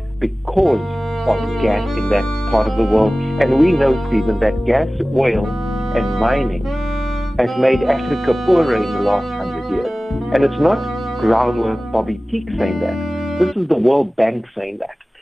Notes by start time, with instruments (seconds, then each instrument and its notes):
Already playing: upright bass G1, tine electric piano C3 G3 A3 D4 E4, tenor saxophone A3
0.58 upright bass G1
0.65 tenor saxophone A#3
1.37 tine electric piano A#3 A4
1.43 tine electric piano D4
1.48 tine electric piano F4
1.86 tenor saxophone D4
2.67 tenor saxophone C4
2.95 upright bass F#1, tine electric piano A#3 C#4
3.01 tine electric piano E4
3.06 tenor saxophone A#3
4.17 tine electric piano F#4
4.48 tine electric piano A#4
4.57 upright bass A#1
4.76 tine electric piano C5
4.95 upright bass F#1
5.05 tine electric piano C#5
5.32 upright bass F1, tine electric piano G3 A3 E4 B4
5.44 tenor saxophone B3
6.64 tenor saxophone D4
7.34 muted upright bass stroke
7.47 tenor saxophone C4
7.73 upright bass A1, tine electric piano B3 F4
7.84 tenor saxophone B3
9.74 muted upright bass stroke
9.84 tenor saxophone A3
10.10 upright bass B1, tine electric piano A3 C#4 D4
10.15 tine electric piano F4
10.21 tenor saxophone B3
12.48 tine electric piano G#3 B3 D4
12.53 upright bass E2, tine electric piano E4
12.58 tenor saxophone D4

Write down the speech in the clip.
because of gas in that part of the world. And we know, Stephen, that gas, oil, and mining has made Africa poorer in the last hundred years. And it's not groundwork Bobby Teak saying that. This is the World Bank saying that.